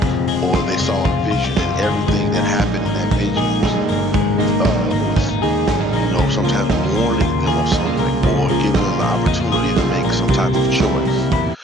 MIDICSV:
0, 0, Header, 1, 5, 480
1, 0, Start_track
1, 0, Key_signature, -4, "major"
1, 0, Tempo, 513259
1, 24, Time_signature, 4, 2, 24, 8
1, 10808, End_track
2, 0, Start_track
2, 0, Title_t, "Clean electric guitar"
2, 0, Program_c, 0, 27
2, 0, Note_on_c, 0, 56, 60
2, 0, Note_on_c, 0, 65, 57
2, 0, Note_on_c, 0, 67, 65
2, 25, Note_on_c, 0, 41, 73
2, 257, Note_off_c, 0, 56, 0
2, 261, Note_on_c, 0, 56, 56
2, 499, Note_off_c, 0, 65, 0
2, 511, Note_on_c, 0, 65, 55
2, 740, Note_off_c, 0, 56, 0
2, 744, Note_on_c, 0, 56, 57
2, 967, Note_off_c, 0, 65, 0
2, 978, Note_on_c, 0, 65, 56
2, 1213, Note_off_c, 0, 65, 0
2, 1220, Note_off_c, 0, 67, 0
2, 1224, Note_on_c, 0, 65, 64
2, 1349, Note_off_c, 0, 65, 0
2, 1349, Note_on_c, 0, 67, 50
2, 1471, Note_on_c, 0, 65, 61
2, 1707, Note_off_c, 0, 56, 0
2, 1711, Note_on_c, 0, 56, 57
2, 1947, Note_off_c, 0, 56, 0
2, 1947, Note_on_c, 0, 56, 74
2, 1948, Note_off_c, 0, 41, 0
2, 1997, Note_off_c, 0, 65, 0
2, 1997, Note_off_c, 0, 67, 0
2, 2188, Note_on_c, 0, 58, 58
2, 2433, Note_on_c, 0, 63, 58
2, 2670, Note_off_c, 0, 58, 0
2, 2673, Note_on_c, 0, 58, 57
2, 2904, Note_off_c, 0, 63, 0
2, 2915, Note_on_c, 0, 63, 52
2, 3151, Note_on_c, 0, 68, 67
2, 3388, Note_off_c, 0, 63, 0
2, 3399, Note_on_c, 0, 63, 59
2, 3634, Note_off_c, 0, 58, 0
2, 3638, Note_on_c, 0, 58, 54
2, 3872, Note_off_c, 0, 56, 0
2, 3876, Note_on_c, 0, 56, 74
2, 4110, Note_off_c, 0, 58, 0
2, 4113, Note_on_c, 0, 58, 55
2, 4340, Note_off_c, 0, 63, 0
2, 4351, Note_on_c, 0, 63, 63
2, 4586, Note_off_c, 0, 58, 0
2, 4590, Note_on_c, 0, 58, 52
2, 4828, Note_off_c, 0, 63, 0
2, 4831, Note_on_c, 0, 61, 57
2, 4945, Note_off_c, 0, 61, 0
2, 4945, Note_on_c, 0, 63, 55
2, 5066, Note_off_c, 0, 68, 0
2, 5070, Note_on_c, 0, 68, 64
2, 5301, Note_off_c, 0, 63, 0
2, 5305, Note_on_c, 0, 61, 59
2, 5431, Note_off_c, 0, 61, 0
2, 5431, Note_on_c, 0, 63, 50
2, 5545, Note_off_c, 0, 58, 0
2, 5549, Note_on_c, 0, 58, 56
2, 5791, Note_on_c, 0, 49, 77
2, 5836, Note_off_c, 0, 63, 0
2, 6027, Note_off_c, 0, 58, 0
2, 6031, Note_on_c, 0, 58, 59
2, 6059, Note_off_c, 0, 56, 0
2, 6059, Note_off_c, 0, 68, 0
2, 6271, Note_on_c, 0, 63, 62
2, 6393, Note_off_c, 0, 63, 0
2, 6393, Note_on_c, 0, 65, 51
2, 6506, Note_off_c, 0, 58, 0
2, 6510, Note_on_c, 0, 58, 55
2, 6731, Note_off_c, 0, 65, 0
2, 6742, Note_on_c, 0, 65, 58
2, 6988, Note_on_c, 0, 68, 65
2, 7223, Note_off_c, 0, 65, 0
2, 7231, Note_on_c, 0, 63, 58
2, 7346, Note_off_c, 0, 63, 0
2, 7346, Note_on_c, 0, 65, 51
2, 7468, Note_off_c, 0, 58, 0
2, 7471, Note_on_c, 0, 58, 59
2, 7698, Note_off_c, 0, 49, 0
2, 7709, Note_on_c, 0, 49, 76
2, 7939, Note_off_c, 0, 58, 0
2, 7943, Note_on_c, 0, 58, 55
2, 8176, Note_off_c, 0, 65, 0
2, 8187, Note_on_c, 0, 65, 57
2, 8426, Note_off_c, 0, 58, 0
2, 8430, Note_on_c, 0, 58, 54
2, 8665, Note_off_c, 0, 65, 0
2, 8670, Note_on_c, 0, 63, 59
2, 8791, Note_off_c, 0, 63, 0
2, 8791, Note_on_c, 0, 65, 54
2, 8892, Note_off_c, 0, 68, 0
2, 8903, Note_on_c, 0, 68, 62
2, 9134, Note_off_c, 0, 65, 0
2, 9145, Note_on_c, 0, 65, 59
2, 9391, Note_off_c, 0, 58, 0
2, 9395, Note_on_c, 0, 58, 55
2, 9625, Note_off_c, 0, 49, 0
2, 9630, Note_on_c, 0, 48, 73
2, 9670, Note_off_c, 0, 68, 0
2, 9671, Note_off_c, 0, 65, 0
2, 9870, Note_off_c, 0, 58, 0
2, 9874, Note_on_c, 0, 58, 59
2, 10112, Note_on_c, 0, 64, 58
2, 10344, Note_off_c, 0, 58, 0
2, 10355, Note_on_c, 0, 58, 54
2, 10579, Note_off_c, 0, 64, 0
2, 10590, Note_on_c, 0, 64, 58
2, 10808, Note_off_c, 0, 48, 0
2, 10808, Note_off_c, 0, 58, 0
2, 10808, Note_off_c, 0, 64, 0
2, 10808, End_track
3, 0, Start_track
3, 0, Title_t, "Steel-string acoustic guitar"
3, 0, Program_c, 1, 25
3, 1930, Note_on_c, 1, 56, 67
3, 1940, Note_on_c, 1, 58, 67
3, 1945, Note_on_c, 1, 63, 60
3, 1957, Note_on_c, 1, 68, 69
3, 2164, Note_off_c, 1, 56, 0
3, 2173, Note_off_c, 1, 58, 0
3, 2176, Note_off_c, 1, 63, 0
3, 2176, Note_on_c, 1, 56, 73
3, 2184, Note_off_c, 1, 68, 0
3, 2185, Note_on_c, 1, 58, 86
3, 2188, Note_on_c, 1, 63, 88
3, 2195, Note_on_c, 1, 68, 87
3, 2776, Note_off_c, 1, 68, 0
3, 2780, Note_on_c, 1, 68, 51
3, 2788, Note_off_c, 1, 63, 0
3, 2799, Note_on_c, 1, 63, 50
3, 2808, Note_off_c, 1, 58, 0
3, 2812, Note_on_c, 1, 58, 41
3, 2840, Note_off_c, 1, 56, 0
3, 3132, Note_on_c, 1, 56, 74
3, 3134, Note_off_c, 1, 58, 0
3, 3136, Note_off_c, 1, 63, 0
3, 3144, Note_off_c, 1, 68, 0
3, 3146, Note_on_c, 1, 58, 86
3, 3148, Note_on_c, 1, 63, 76
3, 3153, Note_on_c, 1, 68, 89
3, 3487, Note_off_c, 1, 68, 0
3, 3493, Note_off_c, 1, 63, 0
3, 3498, Note_off_c, 1, 58, 0
3, 3498, Note_on_c, 1, 68, 73
3, 3500, Note_off_c, 1, 56, 0
3, 3504, Note_on_c, 1, 63, 65
3, 3509, Note_on_c, 1, 58, 53
3, 3518, Note_on_c, 1, 56, 54
3, 3840, Note_off_c, 1, 56, 0
3, 3848, Note_off_c, 1, 58, 0
3, 3851, Note_on_c, 1, 56, 62
3, 3855, Note_off_c, 1, 63, 0
3, 3859, Note_on_c, 1, 58, 62
3, 3863, Note_off_c, 1, 68, 0
3, 3866, Note_on_c, 1, 63, 69
3, 3876, Note_on_c, 1, 68, 66
3, 4080, Note_off_c, 1, 56, 0
3, 4089, Note_off_c, 1, 58, 0
3, 4091, Note_on_c, 1, 56, 78
3, 4092, Note_off_c, 1, 63, 0
3, 4099, Note_off_c, 1, 68, 0
3, 4100, Note_on_c, 1, 58, 85
3, 4104, Note_on_c, 1, 63, 80
3, 4110, Note_on_c, 1, 68, 96
3, 4689, Note_off_c, 1, 68, 0
3, 4693, Note_on_c, 1, 68, 55
3, 4701, Note_off_c, 1, 63, 0
3, 4712, Note_on_c, 1, 63, 47
3, 4717, Note_off_c, 1, 58, 0
3, 4721, Note_on_c, 1, 58, 44
3, 4749, Note_off_c, 1, 56, 0
3, 5060, Note_off_c, 1, 68, 0
3, 5061, Note_off_c, 1, 58, 0
3, 5064, Note_on_c, 1, 56, 77
3, 5069, Note_off_c, 1, 63, 0
3, 5072, Note_on_c, 1, 58, 74
3, 5081, Note_on_c, 1, 63, 84
3, 5085, Note_on_c, 1, 68, 85
3, 5402, Note_off_c, 1, 68, 0
3, 5410, Note_off_c, 1, 63, 0
3, 5413, Note_on_c, 1, 68, 67
3, 5416, Note_off_c, 1, 58, 0
3, 5421, Note_on_c, 1, 63, 63
3, 5422, Note_off_c, 1, 56, 0
3, 5427, Note_on_c, 1, 58, 56
3, 5433, Note_on_c, 1, 56, 60
3, 5764, Note_off_c, 1, 56, 0
3, 5768, Note_on_c, 1, 53, 69
3, 5770, Note_off_c, 1, 58, 0
3, 5780, Note_off_c, 1, 68, 0
3, 5781, Note_on_c, 1, 58, 64
3, 5783, Note_off_c, 1, 63, 0
3, 5788, Note_on_c, 1, 65, 66
3, 5794, Note_on_c, 1, 68, 73
3, 5995, Note_off_c, 1, 53, 0
3, 6001, Note_off_c, 1, 58, 0
3, 6001, Note_on_c, 1, 49, 78
3, 6005, Note_off_c, 1, 65, 0
3, 6007, Note_on_c, 1, 53, 83
3, 6009, Note_off_c, 1, 68, 0
3, 6012, Note_on_c, 1, 58, 85
3, 6017, Note_on_c, 1, 65, 85
3, 6021, Note_on_c, 1, 68, 82
3, 6611, Note_off_c, 1, 68, 0
3, 6613, Note_off_c, 1, 49, 0
3, 6616, Note_off_c, 1, 53, 0
3, 6621, Note_off_c, 1, 65, 0
3, 6622, Note_on_c, 1, 68, 61
3, 6635, Note_on_c, 1, 65, 52
3, 6642, Note_off_c, 1, 58, 0
3, 6646, Note_on_c, 1, 58, 42
3, 6971, Note_off_c, 1, 58, 0
3, 6975, Note_on_c, 1, 49, 76
3, 6976, Note_off_c, 1, 65, 0
3, 6980, Note_on_c, 1, 53, 79
3, 6981, Note_off_c, 1, 68, 0
3, 6982, Note_on_c, 1, 58, 83
3, 6987, Note_on_c, 1, 65, 80
3, 6992, Note_on_c, 1, 68, 96
3, 7324, Note_off_c, 1, 68, 0
3, 7329, Note_off_c, 1, 65, 0
3, 7335, Note_off_c, 1, 58, 0
3, 7335, Note_on_c, 1, 68, 71
3, 7336, Note_off_c, 1, 53, 0
3, 7337, Note_off_c, 1, 49, 0
3, 7340, Note_on_c, 1, 65, 68
3, 7346, Note_on_c, 1, 58, 67
3, 7347, Note_on_c, 1, 53, 59
3, 7348, Note_on_c, 1, 49, 54
3, 7690, Note_off_c, 1, 53, 0
3, 7695, Note_off_c, 1, 58, 0
3, 7699, Note_off_c, 1, 68, 0
3, 7701, Note_on_c, 1, 53, 62
3, 7702, Note_off_c, 1, 65, 0
3, 7706, Note_off_c, 1, 49, 0
3, 7706, Note_on_c, 1, 58, 65
3, 7721, Note_on_c, 1, 65, 76
3, 7725, Note_on_c, 1, 68, 68
3, 7931, Note_off_c, 1, 53, 0
3, 7938, Note_off_c, 1, 58, 0
3, 7940, Note_on_c, 1, 49, 82
3, 7942, Note_on_c, 1, 53, 80
3, 7944, Note_off_c, 1, 68, 0
3, 7948, Note_off_c, 1, 65, 0
3, 7949, Note_on_c, 1, 58, 77
3, 7955, Note_on_c, 1, 68, 89
3, 7959, Note_on_c, 1, 65, 84
3, 8530, Note_off_c, 1, 68, 0
3, 8541, Note_off_c, 1, 49, 0
3, 8541, Note_on_c, 1, 68, 52
3, 8542, Note_off_c, 1, 53, 0
3, 8548, Note_off_c, 1, 65, 0
3, 8560, Note_on_c, 1, 65, 50
3, 8569, Note_off_c, 1, 58, 0
3, 8573, Note_on_c, 1, 58, 44
3, 8901, Note_off_c, 1, 58, 0
3, 8902, Note_off_c, 1, 68, 0
3, 8904, Note_on_c, 1, 49, 70
3, 8906, Note_on_c, 1, 53, 78
3, 8907, Note_off_c, 1, 65, 0
3, 8912, Note_on_c, 1, 58, 79
3, 8919, Note_on_c, 1, 65, 86
3, 8924, Note_on_c, 1, 68, 89
3, 9238, Note_off_c, 1, 68, 0
3, 9242, Note_off_c, 1, 65, 0
3, 9249, Note_off_c, 1, 58, 0
3, 9250, Note_on_c, 1, 68, 67
3, 9254, Note_on_c, 1, 65, 60
3, 9255, Note_off_c, 1, 53, 0
3, 9258, Note_off_c, 1, 49, 0
3, 9261, Note_on_c, 1, 58, 59
3, 9266, Note_on_c, 1, 53, 54
3, 9269, Note_on_c, 1, 49, 54
3, 9600, Note_off_c, 1, 53, 0
3, 9604, Note_on_c, 1, 55, 62
3, 9607, Note_off_c, 1, 58, 0
3, 9616, Note_off_c, 1, 68, 0
3, 9618, Note_off_c, 1, 65, 0
3, 9618, Note_on_c, 1, 58, 63
3, 9625, Note_off_c, 1, 49, 0
3, 9627, Note_on_c, 1, 64, 63
3, 9635, Note_on_c, 1, 67, 73
3, 9842, Note_off_c, 1, 55, 0
3, 9842, Note_off_c, 1, 58, 0
3, 9846, Note_on_c, 1, 48, 74
3, 9850, Note_off_c, 1, 64, 0
3, 9852, Note_off_c, 1, 67, 0
3, 9853, Note_on_c, 1, 55, 79
3, 9853, Note_on_c, 1, 58, 79
3, 9861, Note_on_c, 1, 64, 86
3, 9863, Note_on_c, 1, 67, 84
3, 10451, Note_off_c, 1, 67, 0
3, 10454, Note_off_c, 1, 48, 0
3, 10454, Note_off_c, 1, 64, 0
3, 10455, Note_on_c, 1, 67, 52
3, 10457, Note_off_c, 1, 58, 0
3, 10465, Note_on_c, 1, 64, 49
3, 10479, Note_on_c, 1, 58, 40
3, 10808, Note_off_c, 1, 55, 0
3, 10808, Note_off_c, 1, 58, 0
3, 10808, Note_off_c, 1, 64, 0
3, 10808, Note_off_c, 1, 67, 0
3, 10808, End_track
4, 0, Start_track
4, 0, Title_t, "Picked electric bass"
4, 0, Program_c, 2, 34
4, 22, Note_on_c, 2, 29, 86
4, 502, Note_off_c, 2, 29, 0
4, 502, Note_on_c, 2, 31, 86
4, 708, Note_off_c, 2, 31, 0
4, 747, Note_on_c, 2, 29, 82
4, 951, Note_off_c, 2, 29, 0
4, 986, Note_on_c, 2, 29, 89
4, 1191, Note_off_c, 2, 29, 0
4, 1235, Note_on_c, 2, 36, 78
4, 1436, Note_off_c, 2, 36, 0
4, 1470, Note_on_c, 2, 29, 82
4, 1711, Note_off_c, 2, 29, 0
4, 1711, Note_on_c, 2, 31, 80
4, 1914, Note_off_c, 2, 31, 0
4, 1951, Note_on_c, 2, 32, 92
4, 2358, Note_off_c, 2, 32, 0
4, 2432, Note_on_c, 2, 34, 84
4, 2634, Note_off_c, 2, 34, 0
4, 2671, Note_on_c, 2, 32, 80
4, 2874, Note_off_c, 2, 32, 0
4, 2914, Note_on_c, 2, 34, 89
4, 3115, Note_off_c, 2, 34, 0
4, 3162, Note_on_c, 2, 34, 76
4, 3564, Note_off_c, 2, 34, 0
4, 3648, Note_on_c, 2, 31, 79
4, 3843, Note_off_c, 2, 31, 0
4, 3877, Note_on_c, 2, 32, 90
4, 4281, Note_off_c, 2, 32, 0
4, 4351, Note_on_c, 2, 34, 83
4, 4553, Note_off_c, 2, 34, 0
4, 4600, Note_on_c, 2, 32, 84
4, 4799, Note_off_c, 2, 32, 0
4, 4831, Note_on_c, 2, 32, 89
4, 5033, Note_off_c, 2, 32, 0
4, 5079, Note_on_c, 2, 39, 79
4, 5278, Note_off_c, 2, 39, 0
4, 5307, Note_on_c, 2, 32, 84
4, 5511, Note_off_c, 2, 32, 0
4, 5541, Note_on_c, 2, 34, 89
4, 5747, Note_off_c, 2, 34, 0
4, 5790, Note_on_c, 2, 37, 98
4, 6196, Note_off_c, 2, 37, 0
4, 6264, Note_on_c, 2, 39, 86
4, 6468, Note_off_c, 2, 39, 0
4, 6504, Note_on_c, 2, 37, 81
4, 6709, Note_off_c, 2, 37, 0
4, 6745, Note_on_c, 2, 39, 92
4, 6949, Note_off_c, 2, 39, 0
4, 6984, Note_on_c, 2, 39, 92
4, 7392, Note_off_c, 2, 39, 0
4, 7472, Note_on_c, 2, 36, 74
4, 7673, Note_off_c, 2, 36, 0
4, 7705, Note_on_c, 2, 37, 93
4, 7908, Note_off_c, 2, 37, 0
4, 7949, Note_on_c, 2, 37, 84
4, 8184, Note_off_c, 2, 37, 0
4, 8184, Note_on_c, 2, 34, 81
4, 8388, Note_off_c, 2, 34, 0
4, 8434, Note_on_c, 2, 34, 82
4, 8633, Note_off_c, 2, 34, 0
4, 8664, Note_on_c, 2, 41, 96
4, 8868, Note_off_c, 2, 41, 0
4, 8912, Note_on_c, 2, 34, 78
4, 9112, Note_off_c, 2, 34, 0
4, 9144, Note_on_c, 2, 36, 79
4, 9347, Note_off_c, 2, 36, 0
4, 9398, Note_on_c, 2, 34, 75
4, 9595, Note_off_c, 2, 34, 0
4, 9628, Note_on_c, 2, 36, 92
4, 10033, Note_off_c, 2, 36, 0
4, 10104, Note_on_c, 2, 37, 77
4, 10307, Note_off_c, 2, 37, 0
4, 10339, Note_on_c, 2, 36, 85
4, 10585, Note_off_c, 2, 36, 0
4, 10585, Note_on_c, 2, 40, 88
4, 10788, Note_off_c, 2, 40, 0
4, 10808, End_track
5, 0, Start_track
5, 0, Title_t, "Drums"
5, 14, Note_on_c, 9, 42, 58
5, 19, Note_on_c, 9, 36, 97
5, 108, Note_off_c, 9, 42, 0
5, 113, Note_off_c, 9, 36, 0
5, 257, Note_on_c, 9, 46, 66
5, 351, Note_off_c, 9, 46, 0
5, 499, Note_on_c, 9, 38, 84
5, 501, Note_on_c, 9, 42, 60
5, 502, Note_on_c, 9, 36, 94
5, 592, Note_off_c, 9, 38, 0
5, 594, Note_off_c, 9, 42, 0
5, 596, Note_off_c, 9, 36, 0
5, 741, Note_on_c, 9, 46, 62
5, 835, Note_off_c, 9, 46, 0
5, 984, Note_on_c, 9, 36, 97
5, 984, Note_on_c, 9, 42, 67
5, 1077, Note_off_c, 9, 42, 0
5, 1078, Note_off_c, 9, 36, 0
5, 1234, Note_on_c, 9, 46, 70
5, 1328, Note_off_c, 9, 46, 0
5, 1465, Note_on_c, 9, 38, 102
5, 1465, Note_on_c, 9, 42, 66
5, 1469, Note_on_c, 9, 36, 113
5, 1558, Note_off_c, 9, 38, 0
5, 1559, Note_off_c, 9, 42, 0
5, 1562, Note_off_c, 9, 36, 0
5, 1706, Note_on_c, 9, 46, 60
5, 1799, Note_off_c, 9, 46, 0
5, 1949, Note_on_c, 9, 36, 95
5, 1950, Note_on_c, 9, 42, 61
5, 2042, Note_off_c, 9, 36, 0
5, 2044, Note_off_c, 9, 42, 0
5, 2189, Note_on_c, 9, 46, 66
5, 2282, Note_off_c, 9, 46, 0
5, 2430, Note_on_c, 9, 36, 104
5, 2430, Note_on_c, 9, 38, 85
5, 2432, Note_on_c, 9, 42, 61
5, 2523, Note_off_c, 9, 36, 0
5, 2524, Note_off_c, 9, 38, 0
5, 2526, Note_off_c, 9, 42, 0
5, 2669, Note_on_c, 9, 46, 56
5, 2762, Note_off_c, 9, 46, 0
5, 2912, Note_on_c, 9, 36, 101
5, 2914, Note_on_c, 9, 42, 69
5, 3006, Note_off_c, 9, 36, 0
5, 3008, Note_off_c, 9, 42, 0
5, 3160, Note_on_c, 9, 46, 70
5, 3254, Note_off_c, 9, 46, 0
5, 3393, Note_on_c, 9, 38, 101
5, 3394, Note_on_c, 9, 42, 65
5, 3395, Note_on_c, 9, 36, 109
5, 3487, Note_off_c, 9, 38, 0
5, 3487, Note_off_c, 9, 42, 0
5, 3488, Note_off_c, 9, 36, 0
5, 3633, Note_on_c, 9, 46, 65
5, 3727, Note_off_c, 9, 46, 0
5, 3874, Note_on_c, 9, 36, 100
5, 3877, Note_on_c, 9, 42, 62
5, 3968, Note_off_c, 9, 36, 0
5, 3971, Note_off_c, 9, 42, 0
5, 4116, Note_on_c, 9, 46, 68
5, 4210, Note_off_c, 9, 46, 0
5, 4346, Note_on_c, 9, 38, 88
5, 4349, Note_on_c, 9, 36, 107
5, 4349, Note_on_c, 9, 42, 63
5, 4440, Note_off_c, 9, 38, 0
5, 4442, Note_off_c, 9, 42, 0
5, 4443, Note_off_c, 9, 36, 0
5, 4587, Note_on_c, 9, 46, 60
5, 4680, Note_off_c, 9, 46, 0
5, 4830, Note_on_c, 9, 36, 104
5, 4832, Note_on_c, 9, 42, 65
5, 4923, Note_off_c, 9, 36, 0
5, 4925, Note_off_c, 9, 42, 0
5, 5076, Note_on_c, 9, 46, 77
5, 5170, Note_off_c, 9, 46, 0
5, 5308, Note_on_c, 9, 38, 105
5, 5309, Note_on_c, 9, 42, 65
5, 5310, Note_on_c, 9, 36, 110
5, 5402, Note_off_c, 9, 38, 0
5, 5402, Note_off_c, 9, 42, 0
5, 5403, Note_off_c, 9, 36, 0
5, 5545, Note_on_c, 9, 46, 60
5, 5638, Note_off_c, 9, 46, 0
5, 5784, Note_on_c, 9, 42, 63
5, 5787, Note_on_c, 9, 36, 93
5, 5878, Note_off_c, 9, 42, 0
5, 5880, Note_off_c, 9, 36, 0
5, 6027, Note_on_c, 9, 46, 64
5, 6121, Note_off_c, 9, 46, 0
5, 6262, Note_on_c, 9, 38, 93
5, 6265, Note_on_c, 9, 36, 99
5, 6265, Note_on_c, 9, 42, 64
5, 6356, Note_off_c, 9, 38, 0
5, 6358, Note_off_c, 9, 36, 0
5, 6358, Note_off_c, 9, 42, 0
5, 6496, Note_on_c, 9, 46, 58
5, 6590, Note_off_c, 9, 46, 0
5, 6739, Note_on_c, 9, 42, 69
5, 6741, Note_on_c, 9, 36, 108
5, 6832, Note_off_c, 9, 42, 0
5, 6835, Note_off_c, 9, 36, 0
5, 6986, Note_on_c, 9, 46, 75
5, 7079, Note_off_c, 9, 46, 0
5, 7218, Note_on_c, 9, 38, 103
5, 7219, Note_on_c, 9, 42, 67
5, 7224, Note_on_c, 9, 36, 106
5, 7312, Note_off_c, 9, 38, 0
5, 7312, Note_off_c, 9, 42, 0
5, 7318, Note_off_c, 9, 36, 0
5, 7458, Note_on_c, 9, 46, 61
5, 7552, Note_off_c, 9, 46, 0
5, 7695, Note_on_c, 9, 42, 62
5, 7701, Note_on_c, 9, 36, 104
5, 7789, Note_off_c, 9, 42, 0
5, 7794, Note_off_c, 9, 36, 0
5, 7933, Note_on_c, 9, 46, 64
5, 8026, Note_off_c, 9, 46, 0
5, 8177, Note_on_c, 9, 38, 87
5, 8179, Note_on_c, 9, 42, 61
5, 8181, Note_on_c, 9, 36, 104
5, 8271, Note_off_c, 9, 38, 0
5, 8273, Note_off_c, 9, 42, 0
5, 8275, Note_off_c, 9, 36, 0
5, 8411, Note_on_c, 9, 46, 64
5, 8505, Note_off_c, 9, 46, 0
5, 8660, Note_on_c, 9, 42, 67
5, 8662, Note_on_c, 9, 36, 106
5, 8754, Note_off_c, 9, 42, 0
5, 8756, Note_off_c, 9, 36, 0
5, 8903, Note_on_c, 9, 46, 73
5, 8997, Note_off_c, 9, 46, 0
5, 9133, Note_on_c, 9, 38, 107
5, 9133, Note_on_c, 9, 42, 70
5, 9144, Note_on_c, 9, 36, 103
5, 9226, Note_off_c, 9, 38, 0
5, 9227, Note_off_c, 9, 42, 0
5, 9237, Note_off_c, 9, 36, 0
5, 9378, Note_on_c, 9, 46, 64
5, 9471, Note_off_c, 9, 46, 0
5, 9614, Note_on_c, 9, 42, 65
5, 9622, Note_on_c, 9, 36, 97
5, 9707, Note_off_c, 9, 42, 0
5, 9716, Note_off_c, 9, 36, 0
5, 9858, Note_on_c, 9, 46, 69
5, 9952, Note_off_c, 9, 46, 0
5, 10103, Note_on_c, 9, 36, 95
5, 10103, Note_on_c, 9, 38, 91
5, 10105, Note_on_c, 9, 42, 62
5, 10196, Note_off_c, 9, 38, 0
5, 10197, Note_off_c, 9, 36, 0
5, 10199, Note_off_c, 9, 42, 0
5, 10335, Note_on_c, 9, 46, 59
5, 10428, Note_off_c, 9, 46, 0
5, 10585, Note_on_c, 9, 36, 107
5, 10588, Note_on_c, 9, 42, 68
5, 10678, Note_off_c, 9, 36, 0
5, 10681, Note_off_c, 9, 42, 0
5, 10808, End_track
0, 0, End_of_file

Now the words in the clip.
or they saw a vision and everything that happened in that vision was uh was you know sometimes warning them of something or giving them the opportunity to make some type of choice